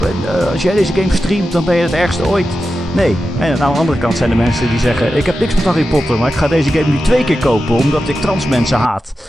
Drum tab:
CC |------------|------------|x-----------|------------|
HH |x-x-x-x-x-x-|x-x-x-------|--x-x-x-x-x-|x-x-x-x-x-x-|
SD |------o-----|-------oo-o-|------o-----|------o-----|
T1 |------------|------o-----|------------|------------|
T2 |------------|---------o--|------------|------------|
FT |------------|-----------o|------------|------------|
BD |o-----------|o---o-------|o---o-------|o---o-------|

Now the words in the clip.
En eh, als jij deze game streamt, dan ben je het ergste ooit. Nee. En aan de andere kant zijn er mensen die zeggen, ik heb niks met Harry Potter, maar ik ga deze game nu twee keer kopen, omdat ik trans mensen haat.